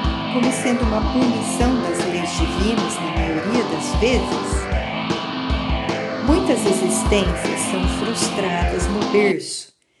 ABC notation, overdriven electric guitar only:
X:1
M:4/4
L:1/8
Q:1/4=154
K:Am
V:1 name="Overdriven electric guitar"
[A,,E,A,CE] [A,,E,A,CE] [A,,E,A,CE] [A,,E,A,CE] [A,,E,A,CE] [A,,E,A,CE] [A,,E,A,CE] [F,A,CF] | [F,A,CF] [F,A,CF] [F,A,CF] [F,A,CF] [F,A,CF] [F,A,CF] [F,A,CF] [F,A,CF] | [G,,D,G,B,D] [G,,D,G,B,D] [G,,D,G,B,D] [G,,D,G,B,D] [G,,D,G,B,D] [G,,D,G,B,D] [G,,D,G,B,D] [G,,D,G,B,D] | [A,,E,A,CE] [A,,E,A,CE] [A,,E,A,CE] [A,,E,A,CE] [A,,E,A,CE] [A,,E,A,CE] [A,,E,A,CE] [A,,E,A,CE] |
[A,,E,A,CE] [A,,E,A,CE] [A,,E,A,CE] [A,,E,A,CE] [A,,E,A,CE] [A,,E,A,CE] [A,,E,A,CE] [F,A,CF] | [F,A,CF] [F,A,CF] [F,A,CF] [F,A,CF] [F,A,CF] [F,A,CF] [F,A,CF] [F,A,CF] |]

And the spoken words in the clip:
como sendo uma punição das leis divinas na maioria das vezes? Muitas existências são frustradas no berço,